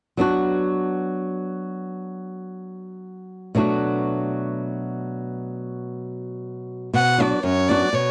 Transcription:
0.17 F#3 B3 D4 F#4
3.55 B2 F#3 A3 D4 F#4
6.94 B2 F#5
7.18 F#3 B3 D4 F#4 D5
7.44 F#2 C#5
7.69 F#3 B3 D4 F#4 D5
7.93 B2 C#5

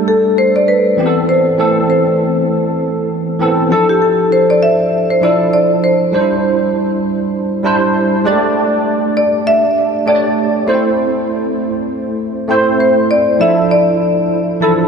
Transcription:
Already playing: G3 A3 D4 A4
0.08 A4
0.38 C5
0.56 D5
0.68 B4
0.97 E3 B3 C4 G4
1.06 A4
1.29 C5
1.57 E3 A3 C4 A4
1.90 C5
3.39 E3 B3 C4 A4
3.70 F3 D4 E4 A4
3.89 G4
4.02 A4
4.32 C5
4.50 D5
4.63 E5
5.10 C5
5.21 F3 D4 E4 A4 D5
5.53 D5
5.84 C5
6.12 G3 D4 D#4 C5
6.20 E4
7.63 G3 D4 E4 C5
8.24 G#3 D4 G4 D5
8.31 A3
9.17 D5
9.47 E5
10.06 A3 D4 G4 C#5 D5
10.15 D5
10.66 A3 B3 E4 C5
10.74 C4
12.48 A3 C4 E4 C5
12.80 C5
13.11 D5
13.39 F3 D4 E4 A4 E5
13.71 D5
14.60 E3 D4 E4 A4
14.67 F3

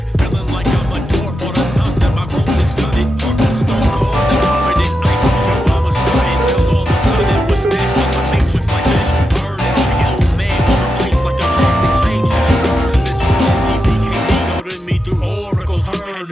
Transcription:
0.19 G1 G2 D3, kick, closed hi-hat
0.48 G1 G2 D3, closed hi-hat
0.64 B1 G2 D3, snare, closed hi-hat
0.94 G2 D3, closed hi-hat
1.10 F1 G2 E3, kick, closed hi-hat
1.39 G2 E3, closed hi-hat
1.55 B1 G2 D3, snare, closed hi-hat
1.84 G2 D3, closed hi-hat
2.01 F1 G2 D3, kick, closed hi-hat
2.30 G1 G2 D3, closed hi-hat
2.46 D2 G2 D3, snare, closed hi-hat
2.76 C2 G2 D3, closed hi-hat
2.92 D2 D3 A3, kick, closed hi-hat
3.21 D3 B3, closed hi-hat
3.38 B2 D3 A3, snare, closed hi-hat
3.67 D3 A3, snare
3.80 snare, closed hi-hat
3.84 G1 E4 G4 B4, kick
4.13 B1 G2 F3 B3 D4 D5, snare, closed hi-hat
4.30 C2 G2 F3 B3 D4, snare, closed hi-hat
4.34 A4 B4 D5
4.60 snare, closed hi-hat
4.76 E2 B4, kick, closed hi-hat
5.05 G2 F3 B3 D4, closed hi-hat
5.21 B1 G2 F3 B3 D4 B4, kick, snare, closed hi-hat
5.51 A#4, closed hi-hat
5.67 G1 E4 G4 B4, kick, closed hi-hat
5.95 B1 G2 F3 B3 D4, snare, closed hi-hat
6.12 C2 G2 F3 B3 D4, snare, closed hi-hat
6.39 A#4, closed hi-hat
6.43 B4
6.58 E2, kick, closed hi-hat
6.86 G2 F3 B3 D4, closed hi-hat
7.03 B1 G2 F3 B3 D4 A4, kick, snare, closed hi-hat
7.18 G4
7.33 E4, closed hi-hat
7.49 G1 G4, kick, closed hi-hat
7.60 F#4
7.65 G4
7.78 B1 G2 F3 B3 D4, closed hi-hat
7.94 C2 G2 F3 B3 D4, snare, closed hi-hat
8.24 snare, closed hi-hat
8.39 E2, kick, closed hi-hat
8.68 G2 F3 B3 D4, closed hi-hat
8.84 B1 G2 F3 B3 D4, kick, snare, closed hi-hat
9.14 closed hi-hat
9.30 G1, kick, closed hi-hat
9.59 B1 G2 F3 B3 D4, closed hi-hat
9.75 C2 G2 F3 B3 D4, snare, closed hi-hat
10.05 closed hi-hat
10.21 E2, kick, snare, closed hi-hat
10.50 G2 F3 B3 D4, closed hi-hat
10.66 B1 G2 F3 B3 D4, kick, snare, closed hi-hat
10.96 closed hi-hat
11.12 C2 C5, kick, closed hi-hat
11.40 E2 C3 G3 A#3 E4 D5, closed hi-hat
11.56 F2 C3 G3 A#3 E4 D5, snare, closed hi-hat
11.86 closed hi-hat
12.03 A2 C5, kick, closed hi-hat
12.31 C3 G3 A#3 E4, snare, closed hi-hat
12.47 E2 C3 G3 A#3 E4 A#4, kick, snare, closed hi-hat
12.77 A#4, closed hi-hat
12.94 C2 G4, kick, closed hi-hat
13.21 E2 C3 G3 A#3 E4, closed hi-hat
13.38 F2 C3 G3 A#3 E4, snare, closed hi-hat
13.68 closed hi-hat
13.84 A2, kick, snare, closed hi-hat
14.13 C3 G3 A#3 E4, snare, closed hi-hat
14.30 E2 C3 G3 A#3 E4, kick, snare, closed hi-hat

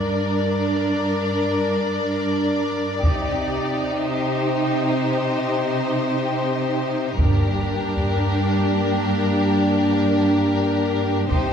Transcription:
Already playing: G2 D4 A#4 D5
3.03 C2 C3 C4 D#4 G4, taiko
4.07 C5
7.18 G1 G2 A#3 D4 G4 A#4, taiko
7.97 taiko
11.31 C2 C3 C4 D#4 G4 C5, taiko

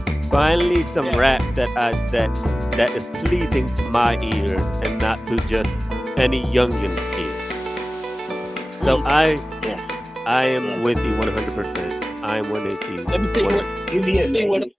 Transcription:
Already playing: A3 D4 F#4 B4
0.07 D2, finger snap, cross-stick, shaker
0.23 high conga, shaker
0.31 A1 A3 B3 E4, kick, low conga, shaker
0.36 A#4
0.42 B4
0.48 shaker
0.60 D5, finger snap, cross-stick, high conga, shaker
0.75 B4, finger snap, kick, cross-stick, high conga, shaker
0.87 shaker
1.02 A4, high conga, shaker
1.13 E1, finger snap, kick, cross-stick, shaker
1.28 A4, high conga, shaker
1.39 A1 B4, finger snap, kick, cross-stick, low conga, shaker
1.55 shaker
1.66 B4, high conga, shaker
1.81 A4, shaker
1.92 A1 D5, high conga, low conga, shaker
2.08 shaker
2.18 B1 A3 B3 E4 B4, shaker
2.35 high conga, shaker
2.43 B1 A3 D4 F#4, kick, low conga, shaker
2.48 B4
2.61 shaker
2.72 D5, finger snap, cross-stick, high conga, shaker
2.87 B4, finger snap, cross-stick, high conga, shaker
2.99 shaker
3.14 A4, high conga, shaker
3.25 A1, finger snap, kick, cross-stick, shaker
3.40 A4, high conga, shaker
3.52 B1 B4, finger snap, kick, cross-stick, low conga, shaker
3.67 shaker
3.78 B4, kick, high conga, shaker
3.93 A4, shaker
4.04 B1 A3 D4 F#4 C#5 D5, high conga, low conga, shaker
4.20 shaker
4.31 D2, finger snap, cross-stick, shaker
4.47 high conga, shaker
4.56 A1 A3 B3 E4, kick, low conga, shaker
4.61 B4
4.73 shaker
4.85 D5, finger snap, cross-stick, high conga, shaker
5.00 B4, finger snap, kick, cross-stick, high conga, shaker
5.11 shaker
5.27 A4, high conga, shaker
5.38 E1, finger snap, kick, cross-stick, shaker
5.53 A4, high conga, shaker
5.64 A1 B4, finger snap, kick, cross-stick, low conga, shaker
5.80 shaker
5.90 A3 B3 E4 A#4 B4, high conga, shaker
5.99 B4
6.06 A4, shaker
6.17 A1 D5, high conga, low conga, shaker
6.32 shaker
6.44 B1, shaker
6.60 high conga, shaker
6.65 F#3 B4
6.70 B1 B3 D4 A4, downlifter, shaker
6.86 shaker
6.97 D5, finger snap, cross-stick, shaker
7.12 B4, finger snap, cross-stick, shaker
7.24 shaker
7.39 A4, shaker
7.50 F#4, finger snap, cross-stick, shaker
7.65 A4, shaker
7.77 B4, finger snap, cross-stick, shaker
7.92 shaker
8.03 B4, shaker
8.18 A4, shaker
8.28 F#3 B3 D4 A4 D5, shaker
8.45 shaker
8.56 finger snap, cross-stick, shaker
8.72 shaker
8.80 A1 E3 A3 B3, shaker
8.85 A4
8.98 shaker
9.09 D5, finger snap, cross-stick, shaker
9.25 B4, finger snap, cross-stick, shaker
9.36 shaker
9.51 A4, shaker
9.63 finger snap, cross-stick, shaker
9.77 A4, shaker
9.89 B4, finger snap, cross-stick, shaker
10.04 shaker
10.16 B4, shaker
10.31 A4, shaker
10.42 A4 D5, shaker
10.57 shaker
10.69 shaker
10.85 B4, shaker
10.93 B1 D3 A3 B3 A4, shaker
10.98 E4
11.04 F#4
11.11 shaker
11.22 D5, finger snap, cross-stick, shaker
11.37 F#4 B4, finger snap, cross-stick, shaker
11.49 shaker
11.64 A4, shaker
11.75 F#4, finger snap, cross-stick, shaker
11.90 A4, shaker
12.02 D4 B4, finger snap, cross-stick, shaker
12.17 shaker
12.28 B4, shaker
12.43 A4, shaker
12.54 A4 D5, shaker
12.70 shaker
12.81 finger snap, cross-stick, shaker
12.97 B4, shaker
13.05 A1 E3 A3 A#3 A4, shaker
13.10 A4
13.15 B3
13.23 shaker
13.34 D5, finger snap, cross-stick, shaker
13.49 A4 B4, finger snap, cross-stick, shaker
13.61 shaker
13.76 A4, shaker
13.87 B4, finger snap, cross-stick, shaker
14.02 A4, shaker
14.14 kick, crash

